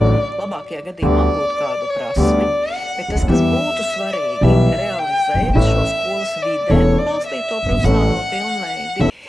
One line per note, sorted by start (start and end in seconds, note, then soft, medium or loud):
0.00 0.12 A1 medium
0.00 0.13 A1 medium
0.00 0.13 A2 medium
0.00 0.12 D3 medium
0.00 0.13 F#3 medium
0.00 0.13 A3 medium
0.00 0.13 F#4 medium
0.00 0.74 D5 medium
1.02 1.26 D2 medium
1.02 1.27 D2 medium
1.02 1.27 D3 medium
1.02 1.27 G3 medium
1.02 1.27 B3 medium
1.02 1.27 G4 medium
1.02 1.91 D5 medium
1.90 2.17 C#5 medium
2.16 2.40 D2 medium
2.16 2.41 D2 medium
2.16 2.41 D3 medium
2.16 2.41 G3 medium
2.16 2.41 B3 medium
2.16 2.41 G4 medium
2.16 2.74 D5 medium
2.73 3.15 F#5 medium
3.08 3.15 C#2 soft
3.08 3.14 C#2 soft
3.15 3.21 D2 medium
3.15 3.23 D2 medium
3.22 3.27 D#2 medium
3.22 3.30 D#2 medium
3.28 3.52 E2 loud
3.28 3.53 E2 medium
3.28 3.53 E3 medium
3.28 3.53 G3 medium
3.28 3.53 B3 medium
3.28 3.53 G4 medium
3.28 4.15 E5 medium
4.14 4.44 D5 medium
4.41 4.66 B1 medium
4.41 4.67 B2 medium
4.41 4.66 E3 medium
4.41 4.66 G3 medium
4.41 4.66 B3 medium
4.41 4.67 G4 medium
4.41 5.00 E5 medium
4.99 5.42 G5 loud
5.34 5.41 F#1 soft
5.34 5.42 F#1 soft
5.41 5.48 G1 medium
5.41 5.49 G1 medium
5.48 5.55 G#1 medium
5.48 5.56 G#1 medium
5.55 5.80 A1 medium
5.55 5.80 A2 medium
5.55 5.80 E3 medium
5.55 5.80 A3 medium
5.55 5.80 C#4 medium
5.55 5.80 A4 medium
5.55 6.44 E5 loud
6.42 6.72 D5 medium
6.70 6.94 E1 medium
6.70 6.94 E2 medium
6.70 6.94 E3 medium
6.70 6.94 A3 medium
6.70 6.94 C#4 medium
6.70 6.94 A4 medium
6.70 7.00 C#5 medium
6.98 7.26 D5 medium
7.26 7.86 E5 medium
7.63 7.69 F#1 soft
7.63 7.71 F#1 soft
7.70 7.76 G1 soft
7.70 7.78 G1 medium
7.77 7.83 G#1 medium
7.77 7.85 G#1 medium
7.84 8.09 A1 medium
7.84 8.09 A2 medium
7.84 8.09 E3 medium
7.84 8.09 A3 medium
7.84 8.10 C#4 medium
7.84 8.10 A4 medium
7.84 9.02 F#5 medium
9.00 9.10 E1 medium
9.00 9.10 E2 medium
9.00 9.10 E3 medium
9.00 9.10 A3 medium
9.00 9.10 C#4 medium
9.00 9.10 A4 medium
9.00 9.10 E5 medium